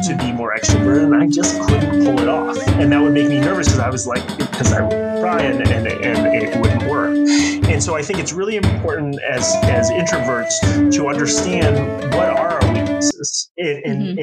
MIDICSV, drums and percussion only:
0, 0, Header, 1, 4, 480
1, 0, Start_track
1, 0, Tempo, 497100
1, 668, Time_signature, 4, 2, 24, 8
1, 12656, End_track
2, 0, Start_track
2, 0, Title_t, "Darbuka"
2, 180, Note_on_c, 9, 63, 60
2, 277, Note_off_c, 9, 63, 0
2, 661, Note_on_c, 9, 64, 95
2, 758, Note_off_c, 9, 64, 0
2, 903, Note_on_c, 9, 62, 29
2, 999, Note_off_c, 9, 62, 0
2, 1381, Note_on_c, 9, 63, 63
2, 1478, Note_off_c, 9, 63, 0
2, 1623, Note_on_c, 9, 64, 90
2, 1720, Note_off_c, 9, 64, 0
2, 2102, Note_on_c, 9, 63, 62
2, 2199, Note_off_c, 9, 63, 0
2, 2577, Note_on_c, 9, 64, 85
2, 2673, Note_off_c, 9, 64, 0
2, 2701, Note_on_c, 9, 62, 26
2, 2797, Note_off_c, 9, 62, 0
2, 3067, Note_on_c, 9, 62, 27
2, 3163, Note_off_c, 9, 62, 0
2, 3186, Note_on_c, 9, 62, 25
2, 3283, Note_off_c, 9, 62, 0
2, 3309, Note_on_c, 9, 63, 64
2, 3406, Note_off_c, 9, 63, 0
2, 3550, Note_on_c, 9, 64, 89
2, 3647, Note_off_c, 9, 64, 0
2, 3669, Note_on_c, 9, 62, 24
2, 3766, Note_off_c, 9, 62, 0
2, 3782, Note_on_c, 9, 62, 27
2, 3878, Note_off_c, 9, 62, 0
2, 4019, Note_on_c, 9, 63, 50
2, 4116, Note_off_c, 9, 63, 0
2, 4133, Note_on_c, 9, 62, 72
2, 4229, Note_off_c, 9, 62, 0
2, 4250, Note_on_c, 9, 63, 67
2, 4346, Note_off_c, 9, 63, 0
2, 4371, Note_on_c, 9, 62, 81
2, 4467, Note_off_c, 9, 62, 0
2, 4497, Note_on_c, 9, 64, 76
2, 4594, Note_off_c, 9, 64, 0
2, 4977, Note_on_c, 9, 62, 22
2, 5074, Note_off_c, 9, 62, 0
2, 5211, Note_on_c, 9, 63, 58
2, 5308, Note_off_c, 9, 63, 0
2, 5347, Note_on_c, 9, 62, 20
2, 5443, Note_off_c, 9, 62, 0
2, 5455, Note_on_c, 9, 64, 75
2, 5551, Note_off_c, 9, 64, 0
2, 5582, Note_on_c, 9, 62, 23
2, 5678, Note_off_c, 9, 62, 0
2, 5937, Note_on_c, 9, 63, 56
2, 6034, Note_off_c, 9, 63, 0
2, 6295, Note_on_c, 9, 62, 25
2, 6392, Note_off_c, 9, 62, 0
2, 6412, Note_on_c, 9, 64, 81
2, 6509, Note_off_c, 9, 64, 0
2, 6653, Note_on_c, 9, 62, 26
2, 6749, Note_off_c, 9, 62, 0
2, 6891, Note_on_c, 9, 62, 28
2, 6988, Note_off_c, 9, 62, 0
2, 7248, Note_on_c, 9, 62, 23
2, 7345, Note_off_c, 9, 62, 0
2, 7361, Note_on_c, 9, 64, 86
2, 7458, Note_off_c, 9, 64, 0
2, 7493, Note_on_c, 9, 62, 26
2, 7590, Note_off_c, 9, 62, 0
2, 7855, Note_on_c, 9, 63, 58
2, 7952, Note_off_c, 9, 63, 0
2, 8221, Note_on_c, 9, 62, 28
2, 8317, Note_off_c, 9, 62, 0
2, 8334, Note_on_c, 9, 64, 90
2, 8430, Note_off_c, 9, 64, 0
2, 8452, Note_on_c, 9, 62, 31
2, 8549, Note_off_c, 9, 62, 0
2, 8580, Note_on_c, 9, 62, 28
2, 8677, Note_off_c, 9, 62, 0
2, 8817, Note_on_c, 9, 62, 30
2, 8914, Note_off_c, 9, 62, 0
2, 9050, Note_on_c, 9, 63, 67
2, 9146, Note_off_c, 9, 63, 0
2, 9176, Note_on_c, 9, 62, 23
2, 9273, Note_off_c, 9, 62, 0
2, 9296, Note_on_c, 9, 64, 86
2, 9393, Note_off_c, 9, 64, 0
2, 9420, Note_on_c, 9, 62, 24
2, 9517, Note_off_c, 9, 62, 0
2, 9782, Note_on_c, 9, 63, 59
2, 9879, Note_off_c, 9, 63, 0
2, 10137, Note_on_c, 9, 62, 27
2, 10234, Note_off_c, 9, 62, 0
2, 10259, Note_on_c, 9, 64, 91
2, 10355, Note_off_c, 9, 64, 0
2, 10386, Note_on_c, 9, 62, 28
2, 10482, Note_off_c, 9, 62, 0
2, 10504, Note_on_c, 9, 62, 25
2, 10600, Note_off_c, 9, 62, 0
2, 10745, Note_on_c, 9, 62, 27
2, 10842, Note_off_c, 9, 62, 0
2, 10873, Note_on_c, 9, 62, 23
2, 10969, Note_off_c, 9, 62, 0
2, 10990, Note_on_c, 9, 63, 57
2, 11087, Note_off_c, 9, 63, 0
2, 11109, Note_on_c, 9, 62, 24
2, 11206, Note_off_c, 9, 62, 0
2, 11223, Note_on_c, 9, 64, 91
2, 11319, Note_off_c, 9, 64, 0
2, 11356, Note_on_c, 9, 62, 23
2, 11453, Note_off_c, 9, 62, 0
2, 11471, Note_on_c, 9, 62, 26
2, 11568, Note_off_c, 9, 62, 0
2, 11709, Note_on_c, 9, 63, 48
2, 11806, Note_off_c, 9, 63, 0
2, 11835, Note_on_c, 9, 62, 65
2, 11932, Note_off_c, 9, 62, 0
2, 11946, Note_on_c, 9, 63, 71
2, 12042, Note_off_c, 9, 63, 0
2, 12075, Note_on_c, 9, 62, 86
2, 12172, Note_off_c, 9, 62, 0
2, 12190, Note_on_c, 9, 64, 90
2, 12286, Note_off_c, 9, 64, 0
2, 12318, Note_on_c, 9, 62, 24
2, 12414, Note_off_c, 9, 62, 0
2, 12443, Note_on_c, 9, 62, 24
2, 12539, Note_off_c, 9, 62, 0
2, 12656, End_track
3, 0, Start_track
3, 0, Title_t, "Frame drum"
3, 188, Note_on_c, 9, 64, 76
3, 285, Note_off_c, 9, 64, 0
3, 662, Note_on_c, 9, 64, 87
3, 758, Note_off_c, 9, 64, 0
3, 1386, Note_on_c, 9, 64, 70
3, 1482, Note_off_c, 9, 64, 0
3, 1624, Note_on_c, 9, 64, 86
3, 1720, Note_off_c, 9, 64, 0
3, 2099, Note_on_c, 9, 64, 76
3, 2195, Note_off_c, 9, 64, 0
3, 2582, Note_on_c, 9, 64, 94
3, 2679, Note_off_c, 9, 64, 0
3, 3299, Note_on_c, 9, 64, 63
3, 3396, Note_off_c, 9, 64, 0
3, 3537, Note_on_c, 9, 64, 93
3, 3634, Note_off_c, 9, 64, 0
3, 4011, Note_on_c, 9, 64, 64
3, 4108, Note_off_c, 9, 64, 0
3, 4493, Note_on_c, 9, 64, 93
3, 4589, Note_off_c, 9, 64, 0
3, 5214, Note_on_c, 9, 64, 62
3, 5311, Note_off_c, 9, 64, 0
3, 5453, Note_on_c, 9, 64, 78
3, 5550, Note_off_c, 9, 64, 0
3, 5931, Note_on_c, 9, 64, 71
3, 6027, Note_off_c, 9, 64, 0
3, 6411, Note_on_c, 9, 64, 76
3, 6508, Note_off_c, 9, 64, 0
3, 7138, Note_on_c, 9, 64, 64
3, 7234, Note_off_c, 9, 64, 0
3, 7379, Note_on_c, 9, 64, 78
3, 7476, Note_off_c, 9, 64, 0
3, 7861, Note_on_c, 9, 64, 64
3, 7958, Note_off_c, 9, 64, 0
3, 8337, Note_on_c, 9, 64, 92
3, 8434, Note_off_c, 9, 64, 0
3, 9062, Note_on_c, 9, 64, 65
3, 9159, Note_off_c, 9, 64, 0
3, 9301, Note_on_c, 9, 64, 84
3, 9397, Note_off_c, 9, 64, 0
3, 9779, Note_on_c, 9, 64, 68
3, 9876, Note_off_c, 9, 64, 0
3, 10263, Note_on_c, 9, 64, 92
3, 10360, Note_off_c, 9, 64, 0
3, 10987, Note_on_c, 9, 64, 70
3, 11084, Note_off_c, 9, 64, 0
3, 11227, Note_on_c, 9, 64, 85
3, 11323, Note_off_c, 9, 64, 0
3, 11702, Note_on_c, 9, 64, 81
3, 11799, Note_off_c, 9, 64, 0
3, 12179, Note_on_c, 9, 64, 88
3, 12275, Note_off_c, 9, 64, 0
3, 12656, End_track
4, 0, Start_track
4, 0, Title_t, "Riq"
4, 197, Note_on_c, 9, 54, 47
4, 294, Note_off_c, 9, 54, 0
4, 550, Note_on_c, 9, 54, 18
4, 646, Note_off_c, 9, 54, 0
4, 672, Note_on_c, 9, 54, 61
4, 769, Note_off_c, 9, 54, 0
4, 911, Note_on_c, 9, 54, 15
4, 1007, Note_off_c, 9, 54, 0
4, 1265, Note_on_c, 9, 54, 18
4, 1362, Note_off_c, 9, 54, 0
4, 1383, Note_on_c, 9, 54, 46
4, 1480, Note_off_c, 9, 54, 0
4, 1501, Note_on_c, 9, 54, 20
4, 1598, Note_off_c, 9, 54, 0
4, 1623, Note_on_c, 9, 54, 54
4, 1719, Note_off_c, 9, 54, 0
4, 1746, Note_on_c, 9, 54, 20
4, 1842, Note_off_c, 9, 54, 0
4, 1863, Note_on_c, 9, 54, 19
4, 1960, Note_off_c, 9, 54, 0
4, 2103, Note_on_c, 9, 54, 55
4, 2199, Note_off_c, 9, 54, 0
4, 2466, Note_on_c, 9, 54, 17
4, 2563, Note_off_c, 9, 54, 0
4, 2589, Note_on_c, 9, 54, 60
4, 2685, Note_off_c, 9, 54, 0
4, 2708, Note_on_c, 9, 54, 18
4, 2805, Note_off_c, 9, 54, 0
4, 2824, Note_on_c, 9, 54, 16
4, 2920, Note_off_c, 9, 54, 0
4, 3071, Note_on_c, 9, 54, 19
4, 3167, Note_off_c, 9, 54, 0
4, 3184, Note_on_c, 9, 54, 19
4, 3280, Note_off_c, 9, 54, 0
4, 3310, Note_on_c, 9, 54, 50
4, 3407, Note_off_c, 9, 54, 0
4, 3420, Note_on_c, 9, 54, 18
4, 3517, Note_off_c, 9, 54, 0
4, 3538, Note_on_c, 9, 54, 63
4, 3635, Note_off_c, 9, 54, 0
4, 3654, Note_on_c, 9, 54, 20
4, 3751, Note_off_c, 9, 54, 0
4, 3784, Note_on_c, 9, 54, 18
4, 3880, Note_off_c, 9, 54, 0
4, 4017, Note_on_c, 9, 54, 57
4, 4113, Note_off_c, 9, 54, 0
4, 4142, Note_on_c, 9, 54, 63
4, 4239, Note_off_c, 9, 54, 0
4, 4250, Note_on_c, 9, 54, 72
4, 4347, Note_off_c, 9, 54, 0
4, 4378, Note_on_c, 9, 54, 76
4, 4475, Note_off_c, 9, 54, 0
4, 4497, Note_on_c, 9, 54, 61
4, 4593, Note_off_c, 9, 54, 0
4, 4740, Note_on_c, 9, 54, 16
4, 4836, Note_off_c, 9, 54, 0
4, 4982, Note_on_c, 9, 54, 18
4, 5079, Note_off_c, 9, 54, 0
4, 5338, Note_on_c, 9, 54, 18
4, 5434, Note_off_c, 9, 54, 0
4, 5462, Note_on_c, 9, 54, 61
4, 5558, Note_off_c, 9, 54, 0
4, 5588, Note_on_c, 9, 54, 16
4, 5684, Note_off_c, 9, 54, 0
4, 5940, Note_on_c, 9, 54, 57
4, 6037, Note_off_c, 9, 54, 0
4, 6301, Note_on_c, 9, 54, 14
4, 6398, Note_off_c, 9, 54, 0
4, 6406, Note_on_c, 9, 54, 60
4, 6503, Note_off_c, 9, 54, 0
4, 6650, Note_on_c, 9, 54, 14
4, 6747, Note_off_c, 9, 54, 0
4, 6905, Note_on_c, 9, 54, 15
4, 7002, Note_off_c, 9, 54, 0
4, 7138, Note_on_c, 9, 54, 53
4, 7235, Note_off_c, 9, 54, 0
4, 7253, Note_on_c, 9, 54, 17
4, 7350, Note_off_c, 9, 54, 0
4, 7374, Note_on_c, 9, 54, 63
4, 7470, Note_off_c, 9, 54, 0
4, 7499, Note_on_c, 9, 54, 17
4, 7596, Note_off_c, 9, 54, 0
4, 7627, Note_on_c, 9, 54, 17
4, 7724, Note_off_c, 9, 54, 0
4, 7858, Note_on_c, 9, 54, 48
4, 7954, Note_off_c, 9, 54, 0
4, 8220, Note_on_c, 9, 54, 17
4, 8317, Note_off_c, 9, 54, 0
4, 8334, Note_on_c, 9, 54, 68
4, 8431, Note_off_c, 9, 54, 0
4, 8574, Note_on_c, 9, 54, 15
4, 8671, Note_off_c, 9, 54, 0
4, 8813, Note_on_c, 9, 54, 19
4, 8910, Note_off_c, 9, 54, 0
4, 9051, Note_on_c, 9, 54, 47
4, 9147, Note_off_c, 9, 54, 0
4, 9170, Note_on_c, 9, 54, 18
4, 9267, Note_off_c, 9, 54, 0
4, 9293, Note_on_c, 9, 54, 64
4, 9390, Note_off_c, 9, 54, 0
4, 9421, Note_on_c, 9, 54, 16
4, 9517, Note_off_c, 9, 54, 0
4, 9541, Note_on_c, 9, 54, 16
4, 9638, Note_off_c, 9, 54, 0
4, 9782, Note_on_c, 9, 54, 55
4, 9879, Note_off_c, 9, 54, 0
4, 10137, Note_on_c, 9, 54, 15
4, 10234, Note_off_c, 9, 54, 0
4, 10260, Note_on_c, 9, 54, 57
4, 10356, Note_off_c, 9, 54, 0
4, 10375, Note_on_c, 9, 54, 15
4, 10472, Note_off_c, 9, 54, 0
4, 10743, Note_on_c, 9, 54, 16
4, 10839, Note_off_c, 9, 54, 0
4, 10873, Note_on_c, 9, 54, 16
4, 10970, Note_off_c, 9, 54, 0
4, 10981, Note_on_c, 9, 54, 49
4, 11077, Note_off_c, 9, 54, 0
4, 11099, Note_on_c, 9, 54, 16
4, 11196, Note_off_c, 9, 54, 0
4, 11217, Note_on_c, 9, 54, 60
4, 11313, Note_off_c, 9, 54, 0
4, 11339, Note_on_c, 9, 54, 17
4, 11436, Note_off_c, 9, 54, 0
4, 11705, Note_on_c, 9, 54, 48
4, 11802, Note_off_c, 9, 54, 0
4, 12070, Note_on_c, 9, 54, 15
4, 12166, Note_off_c, 9, 54, 0
4, 12178, Note_on_c, 9, 54, 61
4, 12274, Note_off_c, 9, 54, 0
4, 12421, Note_on_c, 9, 54, 13
4, 12517, Note_off_c, 9, 54, 0
4, 12656, End_track
0, 0, End_of_file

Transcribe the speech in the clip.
to be more extroverted, and I just couldn't pull it off. And that would make me nervous because I was like, because I would try and, and, and it wouldn't work. And so I think it's really important as as introverts to understand what are our weaknesses and and, mm-hmm.